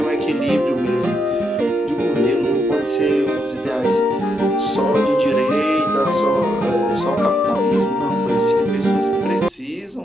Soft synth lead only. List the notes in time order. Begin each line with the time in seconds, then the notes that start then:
Already playing: G4
0.30 A#4
0.40 D5
0.48 C5
0.86 C5
1.04 D#5
1.60 A#4
1.98 G#4
2.17 G4
2.36 F4
2.44 G4
2.60 F4
2.71 G4
3.84 A#4
4.23 G#4
4.42 G4
4.77 A#4
4.86 D5
4.94 C5
5.33 C5
5.51 D#5
6.05 C5
6.43 A#4
6.61 G#4
6.83 A#4
7.00 C5
7.11 D#5
7.20 D5
7.58 A#4
7.77 A#4
8.30 A#4
8.68 G#4
8.86 G4
9.22 A#4
9.40 C5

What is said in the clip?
um equilíbrio mesmo de governo, não pode ser uns ideais só de direita, só, é, só o capitalismo, não, pois existem pessoas que precisam